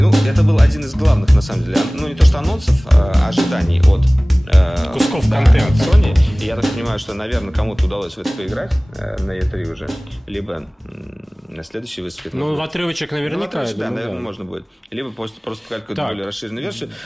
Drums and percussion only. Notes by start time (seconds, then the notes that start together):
0.12 snare, closed hi-hat
0.36 closed hi-hat
0.58 kick, snare, closed hi-hat
0.82 closed hi-hat
1.05 kick, snare, closed hi-hat
1.28 kick, closed hi-hat
1.52 closed hi-hat
1.75 snare, closed hi-hat
1.98 closed hi-hat
2.21 kick, closed hi-hat
2.44 snare, closed hi-hat
2.67 kick, closed hi-hat
2.91 kick, closed hi-hat
3.14 kick, snare, closed hi-hat
3.37 snare, closed hi-hat
3.60 closed hi-hat
3.83 kick, closed hi-hat
4.07 closed hi-hat
4.30 kick, closed hi-hat
4.53 kick, closed hi-hat
4.76 closed hi-hat
4.99 snare, closed hi-hat
5.23 closed hi-hat
5.45 kick, high tom
5.58 snare
5.81 snare
5.92 kick
6.04 floor tom
6.16 kick, closed hi-hat
6.39 snare, closed hi-hat
6.62 snare, closed hi-hat
6.85 closed hi-hat
7.08 closed hi-hat
7.32 snare, closed hi-hat
7.55 kick, closed hi-hat
7.79 kick, closed hi-hat
8.02 closed hi-hat
8.24 snare, closed hi-hat
8.48 snare, closed hi-hat
8.71 kick, closed hi-hat
8.94 closed hi-hat
9.18 kick, closed hi-hat
9.41 kick, closed hi-hat
9.65 closed hi-hat
9.88 snare, closed hi-hat
10.11 closed hi-hat
10.34 closed hi-hat
10.58 closed hi-hat
10.80 kick, closed hi-hat
11.03 kick, closed hi-hat
11.27 closed hi-hat
11.50 snare, closed hi-hat
11.73 closed hi-hat
11.96 kick, closed hi-hat
12.19 snare, closed hi-hat
12.31 snare
12.43 snare
12.54 floor tom